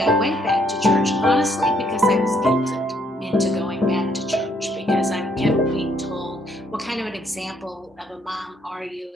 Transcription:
0, 0, Header, 1, 2, 480
1, 0, Start_track
1, 0, Key_signature, 0, "major"
1, 0, Tempo, 779221
1, 35, Time_signature, 6, 3, 24, 8
1, 995, Tempo, 817439
1, 1475, Tempo, 890208
1, 1955, Tempo, 998336
1, 2435, Tempo, 1140684
1, 2915, Tempo, 1197605
1, 4330, End_track
2, 0, Start_track
2, 0, Title_t, "Upright piano"
2, 0, Program_c, 0, 0
2, 0, Control_c, 0, 64, 127
2, 38, Note_on_c, 0, 43, 49
2, 43, Control_c, 0, 64, 0
2, 45, Note_on_c, 0, 72, 45
2, 49, Note_on_c, 0, 81, 61
2, 169, Control_c, 0, 64, 127
2, 267, Note_off_c, 0, 81, 0
2, 291, Note_on_c, 0, 79, 55
2, 519, Note_on_c, 0, 55, 37
2, 524, Note_on_c, 0, 60, 35
2, 525, Note_on_c, 0, 62, 37
2, 525, Note_on_c, 0, 81, 60
2, 531, Note_off_c, 0, 79, 0
2, 734, Note_off_c, 0, 43, 0
2, 735, Note_off_c, 0, 72, 0
2, 749, Note_off_c, 0, 55, 0
2, 751, Note_off_c, 0, 60, 0
2, 752, Note_off_c, 0, 62, 0
2, 760, Note_on_c, 0, 79, 62
2, 761, Note_on_c, 0, 43, 55
2, 762, Control_c, 0, 64, 0
2, 766, Note_off_c, 0, 81, 0
2, 768, Note_on_c, 0, 71, 45
2, 858, Control_c, 0, 64, 127
2, 1000, Note_on_c, 0, 81, 66
2, 1004, Note_off_c, 0, 79, 0
2, 1235, Note_on_c, 0, 83, 62
2, 1236, Note_on_c, 0, 55, 37
2, 1238, Note_on_c, 0, 57, 37
2, 1239, Note_on_c, 0, 59, 43
2, 1241, Note_off_c, 0, 81, 0
2, 1457, Note_off_c, 0, 43, 0
2, 1458, Note_off_c, 0, 71, 0
2, 1470, Note_off_c, 0, 55, 0
2, 1471, Note_off_c, 0, 57, 0
2, 1472, Note_off_c, 0, 59, 0
2, 1482, Control_c, 0, 64, 0
2, 1482, Note_on_c, 0, 48, 52
2, 1482, Note_on_c, 0, 84, 73
2, 1484, Note_off_c, 0, 83, 0
2, 1489, Note_on_c, 0, 76, 52
2, 1566, Control_c, 0, 64, 127
2, 1959, Note_on_c, 0, 55, 33
2, 1959, Note_on_c, 0, 60, 32
2, 1964, Note_on_c, 0, 64, 37
2, 2184, Note_off_c, 0, 55, 0
2, 2186, Note_off_c, 0, 60, 0
2, 2189, Note_off_c, 0, 64, 0
2, 2192, Note_on_c, 0, 55, 34
2, 2193, Note_on_c, 0, 60, 32
2, 2196, Note_on_c, 0, 64, 36
2, 2419, Note_off_c, 0, 84, 0
2, 2422, Note_off_c, 0, 76, 0
2, 2438, Note_on_c, 0, 76, 41
2, 2652, Note_off_c, 0, 76, 0
2, 2655, Note_off_c, 0, 55, 0
2, 2655, Note_off_c, 0, 60, 0
2, 2657, Note_off_c, 0, 64, 0
2, 2669, Note_on_c, 0, 55, 31
2, 2672, Note_on_c, 0, 60, 28
2, 2672, Note_on_c, 0, 79, 42
2, 2673, Note_on_c, 0, 64, 34
2, 2872, Note_on_c, 0, 36, 33
2, 2890, Note_on_c, 0, 43, 30
2, 2901, Note_off_c, 0, 48, 0
2, 2901, Note_off_c, 0, 79, 0
2, 2909, Note_off_c, 0, 55, 0
2, 2910, Note_on_c, 0, 52, 28
2, 2911, Note_off_c, 0, 60, 0
2, 2911, Note_off_c, 0, 64, 0
2, 2919, Control_c, 0, 64, 0
2, 2929, Note_on_c, 0, 60, 29
2, 2947, Note_on_c, 0, 67, 30
2, 2965, Note_on_c, 0, 72, 33
2, 2985, Control_c, 0, 64, 127
2, 4330, Note_off_c, 0, 36, 0
2, 4330, Note_off_c, 0, 43, 0
2, 4330, Note_off_c, 0, 52, 0
2, 4330, Note_off_c, 0, 60, 0
2, 4330, Note_off_c, 0, 67, 0
2, 4330, Note_off_c, 0, 72, 0
2, 4330, End_track
0, 0, End_of_file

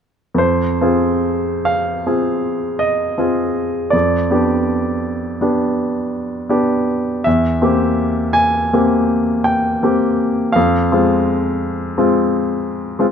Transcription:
0, 0, Header, 1, 2, 480
1, 0, Start_track
1, 0, Key_signature, -4, "minor"
1, 0, Tempo, 823045
1, 240, Time_signature, 9, 3, 24, 8
1, 1213, Tempo, 746269
1, 1693, Tempo, 738916
1, 6013, Tempo, 720288
1, 7453, Tempo, 686499
1, 8488, End_track
2, 0, Start_track
2, 0, Title_t, "Grand piano"
2, 0, Program_c, 0, 0
2, 201, Note_on_c, 0, 41, 45
2, 224, Note_on_c, 0, 72, 56
2, 343, Control_c, 0, 64, 127
2, 450, Note_off_c, 0, 41, 0
2, 474, Note_on_c, 0, 65, 34
2, 475, Note_on_c, 0, 60, 35
2, 481, Note_on_c, 0, 68, 34
2, 963, Note_on_c, 0, 77, 59
2, 973, Note_off_c, 0, 72, 0
2, 1188, Note_off_c, 0, 60, 0
2, 1188, Note_off_c, 0, 65, 0
2, 1191, Note_off_c, 0, 68, 0
2, 1205, Note_on_c, 0, 65, 30
2, 1205, Note_on_c, 0, 68, 35
2, 1207, Note_on_c, 0, 60, 31
2, 1670, Note_on_c, 0, 75, 58
2, 1683, Note_off_c, 0, 77, 0
2, 1903, Note_off_c, 0, 65, 0
2, 1903, Note_off_c, 0, 68, 0
2, 1904, Note_off_c, 0, 60, 0
2, 1922, Note_on_c, 0, 60, 30
2, 1923, Note_on_c, 0, 65, 34
2, 1931, Note_on_c, 0, 68, 35
2, 2378, Note_off_c, 0, 60, 0
2, 2378, Note_off_c, 0, 65, 0
2, 2383, Note_off_c, 0, 68, 0
2, 2393, Note_on_c, 0, 74, 56
2, 2398, Note_off_c, 0, 75, 0
2, 2409, Note_on_c, 0, 41, 43
2, 2423, Control_c, 0, 64, 0
2, 2547, Control_c, 0, 64, 127
2, 2647, Note_off_c, 0, 41, 0
2, 2654, Note_on_c, 0, 59, 35
2, 2657, Note_on_c, 0, 62, 34
2, 2661, Note_on_c, 0, 67, 38
2, 3344, Note_off_c, 0, 59, 0
2, 3346, Note_off_c, 0, 62, 0
2, 3348, Note_off_c, 0, 67, 0
2, 3371, Note_on_c, 0, 59, 33
2, 3376, Note_on_c, 0, 62, 33
2, 3378, Note_on_c, 0, 67, 34
2, 4052, Note_off_c, 0, 59, 0
2, 4054, Note_off_c, 0, 62, 0
2, 4055, Note_off_c, 0, 67, 0
2, 4075, Note_on_c, 0, 59, 36
2, 4079, Note_on_c, 0, 62, 36
2, 4081, Note_on_c, 0, 67, 39
2, 4313, Note_off_c, 0, 74, 0
2, 4542, Note_off_c, 0, 59, 0
2, 4544, Note_off_c, 0, 62, 0
2, 4545, Note_off_c, 0, 67, 0
2, 4562, Note_on_c, 0, 76, 65
2, 4575, Note_on_c, 0, 40, 46
2, 4583, Control_c, 0, 64, 0
2, 4682, Control_c, 0, 64, 127
2, 4806, Note_on_c, 0, 60, 36
2, 4807, Note_off_c, 0, 40, 0
2, 4807, Note_on_c, 0, 58, 36
2, 4810, Note_on_c, 0, 67, 40
2, 5269, Note_on_c, 0, 80, 72
2, 5288, Note_off_c, 0, 76, 0
2, 5502, Note_off_c, 0, 60, 0
2, 5503, Note_off_c, 0, 58, 0
2, 5505, Note_off_c, 0, 67, 0
2, 5530, Note_on_c, 0, 58, 35
2, 5534, Note_on_c, 0, 60, 35
2, 5534, Note_on_c, 0, 67, 39
2, 5991, Note_on_c, 0, 79, 59
2, 6001, Note_off_c, 0, 80, 0
2, 6226, Note_off_c, 0, 58, 0
2, 6228, Note_off_c, 0, 60, 0
2, 6228, Note_off_c, 0, 67, 0
2, 6248, Note_on_c, 0, 58, 36
2, 6252, Note_on_c, 0, 60, 38
2, 6255, Note_on_c, 0, 67, 39
2, 6702, Note_off_c, 0, 58, 0
2, 6704, Note_off_c, 0, 60, 0
2, 6706, Note_off_c, 0, 67, 0
2, 6712, Note_on_c, 0, 77, 65
2, 6721, Note_off_c, 0, 79, 0
2, 6733, Note_on_c, 0, 41, 54
2, 6745, Control_c, 0, 64, 0
2, 6850, Control_c, 0, 64, 127
2, 6969, Note_off_c, 0, 41, 0
2, 6975, Note_on_c, 0, 56, 40
2, 6976, Note_on_c, 0, 60, 38
2, 6978, Note_on_c, 0, 65, 42
2, 7668, Note_off_c, 0, 56, 0
2, 7668, Note_off_c, 0, 60, 0
2, 7670, Note_off_c, 0, 65, 0
2, 7690, Note_on_c, 0, 56, 38
2, 7692, Note_on_c, 0, 60, 40
2, 7696, Note_on_c, 0, 65, 41
2, 8383, Note_off_c, 0, 56, 0
2, 8384, Note_off_c, 0, 60, 0
2, 8385, Note_off_c, 0, 65, 0
2, 8399, Note_on_c, 0, 56, 40
2, 8403, Note_on_c, 0, 60, 42
2, 8407, Note_on_c, 0, 65, 45
2, 8488, Note_off_c, 0, 56, 0
2, 8488, Note_off_c, 0, 60, 0
2, 8488, Note_off_c, 0, 65, 0
2, 8488, Note_off_c, 0, 77, 0
2, 8488, End_track
0, 0, End_of_file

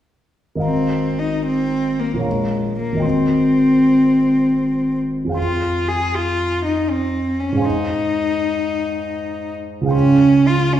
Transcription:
0, 0, Header, 1, 3, 480
1, 0, Start_track
1, 0, Key_signature, -4, "major"
1, 0, Tempo, 802139
1, 385, Time_signature, 3, 2, 24, 8
1, 1820, Tempo, 774194
1, 3740, Tempo, 753769
1, 5660, Tempo, 781250
1, 6667, End_track
2, 0, Start_track
2, 0, Title_t, "Grand piano"
2, 0, Program_c, 0, 0
2, 331, Note_on_c, 0, 32, 23
2, 331, Note_on_c, 0, 70, 20
2, 341, Note_on_c, 0, 75, 21
2, 356, Note_on_c, 0, 77, 22
2, 370, Note_on_c, 0, 82, 22
2, 504, Control_c, 0, 64, 127
2, 1278, Note_on_c, 0, 34, 24
2, 1284, Note_off_c, 0, 70, 0
2, 1293, Note_on_c, 0, 70, 20
2, 1303, Note_off_c, 0, 75, 0
2, 1308, Note_off_c, 0, 32, 0
2, 1309, Note_on_c, 0, 73, 21
2, 1311, Note_off_c, 0, 77, 0
2, 1318, Note_off_c, 0, 82, 0
2, 1322, Note_on_c, 0, 77, 18
2, 1335, Note_on_c, 0, 82, 20
2, 1360, Control_c, 0, 64, 0
2, 1450, Control_c, 0, 64, 127
2, 1749, Note_on_c, 0, 32, 28
2, 1755, Note_off_c, 0, 70, 0
2, 1764, Note_on_c, 0, 70, 21
2, 1769, Note_off_c, 0, 34, 0
2, 1777, Note_on_c, 0, 75, 21
2, 1785, Note_off_c, 0, 73, 0
2, 1791, Note_off_c, 0, 77, 0
2, 1794, Note_on_c, 0, 79, 21
2, 1798, Note_off_c, 0, 82, 0
2, 1807, Note_on_c, 0, 84, 23
2, 1829, Control_c, 0, 64, 0
2, 1942, Control_c, 0, 64, 127
2, 3186, Note_on_c, 0, 41, 27
2, 3200, Note_on_c, 0, 68, 22
2, 3201, Note_off_c, 0, 32, 0
2, 3209, Note_off_c, 0, 70, 0
2, 3216, Note_off_c, 0, 75, 0
2, 3216, Note_on_c, 0, 77, 22
2, 3221, Note_off_c, 0, 79, 0
2, 3231, Note_on_c, 0, 79, 23
2, 3232, Note_off_c, 0, 84, 0
2, 3247, Note_on_c, 0, 84, 24
2, 3273, Control_c, 0, 64, 0
2, 3390, Control_c, 0, 64, 127
2, 4623, Note_on_c, 0, 44, 33
2, 4628, Note_off_c, 0, 68, 0
2, 4636, Note_off_c, 0, 41, 0
2, 4637, Note_on_c, 0, 68, 27
2, 4642, Note_off_c, 0, 77, 0
2, 4651, Note_on_c, 0, 77, 25
2, 4659, Note_off_c, 0, 79, 0
2, 4667, Note_off_c, 0, 84, 0
2, 4668, Note_on_c, 0, 80, 26
2, 4682, Note_on_c, 0, 84, 26
2, 4712, Control_c, 0, 64, 0
2, 4809, Control_c, 0, 64, 127
2, 6064, Note_on_c, 0, 37, 35
2, 6070, Note_off_c, 0, 68, 0
2, 6077, Note_off_c, 0, 44, 0
2, 6080, Note_on_c, 0, 68, 31
2, 6084, Note_off_c, 0, 77, 0
2, 6093, Note_on_c, 0, 77, 28
2, 6098, Note_off_c, 0, 80, 0
2, 6106, Note_off_c, 0, 84, 0
2, 6108, Note_on_c, 0, 79, 31
2, 6123, Note_on_c, 0, 84, 29
2, 6151, Control_c, 0, 64, 0
2, 6261, Control_c, 0, 64, 127
2, 6667, Note_off_c, 0, 37, 0
2, 6667, Note_off_c, 0, 68, 0
2, 6667, Note_off_c, 0, 77, 0
2, 6667, Note_off_c, 0, 79, 0
2, 6667, Note_off_c, 0, 84, 0
2, 6667, End_track
3, 0, Start_track
3, 0, Title_t, "Cello"
3, 0, Program_c, 1, 42
3, 384, Note_on_c, 1, 60, 39
3, 713, Note_on_c, 1, 63, 35
3, 722, Note_off_c, 1, 60, 0
3, 870, Note_off_c, 1, 63, 0
3, 873, Note_on_c, 1, 60, 44
3, 1192, Note_on_c, 1, 58, 34
3, 1201, Note_off_c, 1, 60, 0
3, 1348, Note_off_c, 1, 58, 0
3, 1351, Note_on_c, 1, 56, 33
3, 1659, Note_off_c, 1, 56, 0
3, 1670, Note_on_c, 1, 58, 38
3, 1826, Note_on_c, 1, 60, 44
3, 1835, Note_off_c, 1, 58, 0
3, 3024, Note_off_c, 1, 60, 0
3, 3269, Note_on_c, 1, 65, 42
3, 3581, Note_on_c, 1, 68, 46
3, 3590, Note_off_c, 1, 65, 0
3, 3745, Note_on_c, 1, 65, 51
3, 3754, Note_off_c, 1, 68, 0
3, 4060, Note_off_c, 1, 65, 0
3, 4066, Note_on_c, 1, 63, 39
3, 4222, Note_on_c, 1, 60, 42
3, 4232, Note_off_c, 1, 63, 0
3, 4540, Note_on_c, 1, 61, 39
3, 4550, Note_off_c, 1, 60, 0
3, 4702, Note_on_c, 1, 63, 48
3, 4712, Note_off_c, 1, 61, 0
3, 5899, Note_off_c, 1, 63, 0
3, 6138, Note_on_c, 1, 61, 60
3, 6465, Note_on_c, 1, 65, 54
3, 6474, Note_off_c, 1, 61, 0
3, 6625, Note_on_c, 1, 61, 59
3, 6634, Note_off_c, 1, 65, 0
3, 6667, Note_off_c, 1, 61, 0
3, 6667, End_track
0, 0, End_of_file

